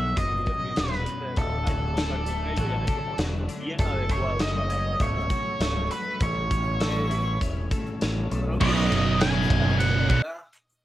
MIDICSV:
0, 0, Header, 1, 6, 480
1, 0, Start_track
1, 0, Tempo, 604839
1, 1094, Time_signature, 4, 2, 24, 8
1, 4933, Tempo, 598205
1, 8149, End_track
2, 0, Start_track
2, 0, Title_t, "Lead electric guitar"
2, 0, Program_c, 0, 29
2, 0, Note_on_c, 0, 76, 92
2, 139, Note_off_c, 0, 76, 0
2, 142, Note_on_c, 0, 75, 91
2, 612, Note_on_c, 0, 71, 75
2, 632, Note_off_c, 0, 75, 0
2, 1092, Note_off_c, 0, 71, 0
2, 1095, Note_on_c, 0, 69, 73
2, 2503, Note_off_c, 0, 69, 0
2, 3014, Note_on_c, 0, 69, 90
2, 3261, Note_off_c, 0, 69, 0
2, 3262, Note_on_c, 0, 73, 81
2, 3499, Note_off_c, 0, 73, 0
2, 3502, Note_on_c, 0, 75, 101
2, 3984, Note_off_c, 0, 75, 0
2, 3987, Note_on_c, 0, 73, 89
2, 4666, Note_off_c, 0, 73, 0
2, 4692, Note_on_c, 0, 71, 81
2, 4914, Note_off_c, 0, 71, 0
2, 4945, Note_on_c, 0, 73, 83
2, 5871, Note_off_c, 0, 73, 0
2, 6853, Note_on_c, 0, 75, 112
2, 7301, Note_off_c, 0, 75, 0
2, 7328, Note_on_c, 0, 80, 104
2, 7777, Note_off_c, 0, 80, 0
2, 7798, Note_on_c, 0, 78, 114
2, 8027, Note_off_c, 0, 78, 0
2, 8041, Note_on_c, 0, 78, 93
2, 8149, Note_off_c, 0, 78, 0
2, 8149, End_track
3, 0, Start_track
3, 0, Title_t, "Clean electric guitar"
3, 0, Program_c, 1, 27
3, 0, Note_on_c, 1, 35, 70
3, 0, Note_on_c, 1, 47, 55
3, 0, Note_on_c, 1, 54, 69
3, 128, Note_off_c, 1, 47, 0
3, 138, Note_on_c, 1, 47, 67
3, 372, Note_on_c, 1, 42, 58
3, 379, Note_off_c, 1, 35, 0
3, 605, Note_off_c, 1, 47, 0
3, 614, Note_on_c, 1, 47, 64
3, 851, Note_off_c, 1, 42, 0
3, 860, Note_on_c, 1, 42, 65
3, 1094, Note_off_c, 1, 47, 0
3, 1097, Note_off_c, 1, 42, 0
3, 1098, Note_on_c, 1, 38, 70
3, 1332, Note_off_c, 1, 54, 0
3, 1335, Note_on_c, 1, 54, 58
3, 1573, Note_on_c, 1, 62, 73
3, 1811, Note_on_c, 1, 57, 67
3, 2042, Note_off_c, 1, 54, 0
3, 2052, Note_on_c, 1, 54, 72
3, 2282, Note_on_c, 1, 50, 64
3, 2296, Note_off_c, 1, 38, 0
3, 2513, Note_off_c, 1, 54, 0
3, 2522, Note_on_c, 1, 54, 66
3, 2755, Note_off_c, 1, 50, 0
3, 2765, Note_on_c, 1, 50, 64
3, 2774, Note_off_c, 1, 62, 0
3, 3003, Note_on_c, 1, 42, 75
3, 3008, Note_off_c, 1, 54, 0
3, 3009, Note_off_c, 1, 50, 0
3, 3247, Note_off_c, 1, 57, 0
3, 3247, Note_on_c, 1, 57, 62
3, 3488, Note_on_c, 1, 66, 69
3, 3728, Note_on_c, 1, 61, 66
3, 3956, Note_off_c, 1, 57, 0
3, 3966, Note_on_c, 1, 57, 68
3, 4206, Note_on_c, 1, 54, 58
3, 4207, Note_off_c, 1, 42, 0
3, 4439, Note_off_c, 1, 57, 0
3, 4449, Note_on_c, 1, 57, 65
3, 4679, Note_off_c, 1, 54, 0
3, 4688, Note_on_c, 1, 54, 57
3, 4689, Note_off_c, 1, 66, 0
3, 4928, Note_off_c, 1, 61, 0
3, 4928, Note_on_c, 1, 45, 71
3, 4929, Note_off_c, 1, 54, 0
3, 4929, Note_off_c, 1, 57, 0
3, 5162, Note_on_c, 1, 61, 62
3, 5402, Note_on_c, 1, 69, 71
3, 5644, Note_on_c, 1, 64, 67
3, 5884, Note_off_c, 1, 61, 0
3, 5893, Note_on_c, 1, 61, 66
3, 6133, Note_on_c, 1, 57, 65
3, 6135, Note_off_c, 1, 45, 0
3, 6367, Note_off_c, 1, 61, 0
3, 6377, Note_on_c, 1, 61, 62
3, 6606, Note_off_c, 1, 57, 0
3, 6611, Note_off_c, 1, 69, 0
3, 6616, Note_on_c, 1, 57, 58
3, 6851, Note_off_c, 1, 64, 0
3, 6856, Note_off_c, 1, 57, 0
3, 6856, Note_off_c, 1, 61, 0
3, 8149, End_track
4, 0, Start_track
4, 0, Title_t, "Distorted electric guitar"
4, 0, Program_c, 2, 30
4, 6852, Note_on_c, 2, 35, 97
4, 6867, Note_on_c, 2, 42, 100
4, 6881, Note_on_c, 2, 47, 105
4, 8034, Note_off_c, 2, 47, 0
4, 8035, Note_off_c, 2, 35, 0
4, 8042, Note_off_c, 2, 42, 0
4, 8044, Note_on_c, 2, 47, 92
4, 8064, Note_on_c, 2, 42, 79
4, 8072, Note_on_c, 2, 35, 74
4, 8149, Note_off_c, 2, 35, 0
4, 8149, Note_off_c, 2, 42, 0
4, 8149, Note_off_c, 2, 47, 0
4, 8149, End_track
5, 0, Start_track
5, 0, Title_t, "Fingered electric bass"
5, 0, Program_c, 3, 33
5, 0, Note_on_c, 3, 35, 92
5, 104, Note_off_c, 3, 35, 0
5, 135, Note_on_c, 3, 30, 81
5, 355, Note_off_c, 3, 30, 0
5, 619, Note_on_c, 3, 27, 84
5, 837, Note_off_c, 3, 27, 0
5, 1088, Note_on_c, 3, 26, 98
5, 2019, Note_off_c, 3, 26, 0
5, 2046, Note_on_c, 3, 33, 79
5, 2270, Note_off_c, 3, 33, 0
5, 2525, Note_on_c, 3, 28, 82
5, 2750, Note_off_c, 3, 28, 0
5, 3007, Note_on_c, 3, 30, 102
5, 3938, Note_off_c, 3, 30, 0
5, 3966, Note_on_c, 3, 25, 86
5, 4189, Note_off_c, 3, 25, 0
5, 4443, Note_on_c, 3, 25, 86
5, 4667, Note_off_c, 3, 25, 0
5, 4926, Note_on_c, 3, 33, 96
5, 5861, Note_off_c, 3, 33, 0
5, 5893, Note_on_c, 3, 28, 80
5, 6115, Note_off_c, 3, 28, 0
5, 6381, Note_on_c, 3, 33, 78
5, 6595, Note_off_c, 3, 33, 0
5, 6617, Note_on_c, 3, 35, 79
5, 6832, Note_off_c, 3, 35, 0
5, 6857, Note_on_c, 3, 35, 90
5, 7077, Note_off_c, 3, 35, 0
5, 7100, Note_on_c, 3, 30, 98
5, 7544, Note_off_c, 3, 30, 0
5, 7569, Note_on_c, 3, 30, 109
5, 8017, Note_off_c, 3, 30, 0
5, 8045, Note_on_c, 3, 35, 91
5, 8149, Note_off_c, 3, 35, 0
5, 8149, End_track
6, 0, Start_track
6, 0, Title_t, "Drums"
6, 134, Note_on_c, 9, 42, 68
6, 135, Note_on_c, 9, 36, 74
6, 214, Note_off_c, 9, 42, 0
6, 215, Note_off_c, 9, 36, 0
6, 366, Note_on_c, 9, 42, 64
6, 373, Note_on_c, 9, 36, 82
6, 446, Note_off_c, 9, 42, 0
6, 452, Note_off_c, 9, 36, 0
6, 606, Note_on_c, 9, 42, 73
6, 613, Note_on_c, 9, 38, 96
6, 685, Note_off_c, 9, 42, 0
6, 692, Note_off_c, 9, 38, 0
6, 732, Note_on_c, 9, 38, 28
6, 811, Note_off_c, 9, 38, 0
6, 844, Note_on_c, 9, 42, 61
6, 924, Note_off_c, 9, 42, 0
6, 1083, Note_on_c, 9, 42, 72
6, 1089, Note_on_c, 9, 36, 89
6, 1162, Note_off_c, 9, 42, 0
6, 1169, Note_off_c, 9, 36, 0
6, 1323, Note_on_c, 9, 42, 59
6, 1328, Note_on_c, 9, 36, 81
6, 1403, Note_off_c, 9, 42, 0
6, 1407, Note_off_c, 9, 36, 0
6, 1563, Note_on_c, 9, 42, 80
6, 1570, Note_on_c, 9, 38, 97
6, 1643, Note_off_c, 9, 42, 0
6, 1650, Note_off_c, 9, 38, 0
6, 1797, Note_on_c, 9, 42, 59
6, 1876, Note_off_c, 9, 42, 0
6, 2036, Note_on_c, 9, 42, 73
6, 2044, Note_on_c, 9, 36, 72
6, 2115, Note_off_c, 9, 42, 0
6, 2124, Note_off_c, 9, 36, 0
6, 2280, Note_on_c, 9, 42, 57
6, 2285, Note_on_c, 9, 36, 83
6, 2359, Note_off_c, 9, 42, 0
6, 2365, Note_off_c, 9, 36, 0
6, 2524, Note_on_c, 9, 42, 73
6, 2531, Note_on_c, 9, 38, 96
6, 2603, Note_off_c, 9, 42, 0
6, 2611, Note_off_c, 9, 38, 0
6, 2768, Note_on_c, 9, 42, 58
6, 2847, Note_off_c, 9, 42, 0
6, 3003, Note_on_c, 9, 42, 68
6, 3007, Note_on_c, 9, 36, 93
6, 3083, Note_off_c, 9, 42, 0
6, 3086, Note_off_c, 9, 36, 0
6, 3247, Note_on_c, 9, 42, 56
6, 3249, Note_on_c, 9, 36, 82
6, 3327, Note_off_c, 9, 42, 0
6, 3328, Note_off_c, 9, 36, 0
6, 3486, Note_on_c, 9, 42, 72
6, 3493, Note_on_c, 9, 38, 98
6, 3565, Note_off_c, 9, 42, 0
6, 3572, Note_off_c, 9, 38, 0
6, 3729, Note_on_c, 9, 42, 54
6, 3809, Note_off_c, 9, 42, 0
6, 3966, Note_on_c, 9, 42, 70
6, 3967, Note_on_c, 9, 36, 78
6, 4046, Note_off_c, 9, 42, 0
6, 4047, Note_off_c, 9, 36, 0
6, 4207, Note_on_c, 9, 36, 78
6, 4207, Note_on_c, 9, 42, 62
6, 4286, Note_off_c, 9, 36, 0
6, 4286, Note_off_c, 9, 42, 0
6, 4449, Note_on_c, 9, 42, 78
6, 4456, Note_on_c, 9, 38, 93
6, 4528, Note_off_c, 9, 42, 0
6, 4535, Note_off_c, 9, 38, 0
6, 4689, Note_on_c, 9, 42, 55
6, 4769, Note_off_c, 9, 42, 0
6, 4925, Note_on_c, 9, 42, 75
6, 4926, Note_on_c, 9, 36, 100
6, 5005, Note_off_c, 9, 42, 0
6, 5007, Note_off_c, 9, 36, 0
6, 5169, Note_on_c, 9, 36, 86
6, 5171, Note_on_c, 9, 42, 66
6, 5249, Note_off_c, 9, 36, 0
6, 5252, Note_off_c, 9, 42, 0
6, 5407, Note_on_c, 9, 42, 78
6, 5414, Note_on_c, 9, 38, 96
6, 5487, Note_off_c, 9, 42, 0
6, 5494, Note_off_c, 9, 38, 0
6, 5651, Note_on_c, 9, 42, 64
6, 5732, Note_off_c, 9, 42, 0
6, 5894, Note_on_c, 9, 36, 69
6, 5897, Note_on_c, 9, 42, 73
6, 5974, Note_off_c, 9, 36, 0
6, 5977, Note_off_c, 9, 42, 0
6, 6134, Note_on_c, 9, 36, 88
6, 6135, Note_on_c, 9, 42, 64
6, 6214, Note_off_c, 9, 36, 0
6, 6215, Note_off_c, 9, 42, 0
6, 6374, Note_on_c, 9, 42, 74
6, 6382, Note_on_c, 9, 38, 96
6, 6455, Note_off_c, 9, 42, 0
6, 6462, Note_off_c, 9, 38, 0
6, 6618, Note_on_c, 9, 42, 54
6, 6698, Note_off_c, 9, 42, 0
6, 6850, Note_on_c, 9, 49, 111
6, 6855, Note_on_c, 9, 36, 107
6, 6930, Note_off_c, 9, 49, 0
6, 6935, Note_off_c, 9, 36, 0
6, 7100, Note_on_c, 9, 51, 78
6, 7180, Note_off_c, 9, 51, 0
6, 7331, Note_on_c, 9, 51, 93
6, 7338, Note_on_c, 9, 38, 115
6, 7411, Note_off_c, 9, 51, 0
6, 7419, Note_off_c, 9, 38, 0
6, 7570, Note_on_c, 9, 36, 95
6, 7573, Note_on_c, 9, 51, 73
6, 7650, Note_off_c, 9, 36, 0
6, 7653, Note_off_c, 9, 51, 0
6, 7811, Note_on_c, 9, 51, 103
6, 7891, Note_off_c, 9, 51, 0
6, 8047, Note_on_c, 9, 51, 88
6, 8048, Note_on_c, 9, 36, 94
6, 8127, Note_off_c, 9, 51, 0
6, 8128, Note_off_c, 9, 36, 0
6, 8149, End_track
0, 0, End_of_file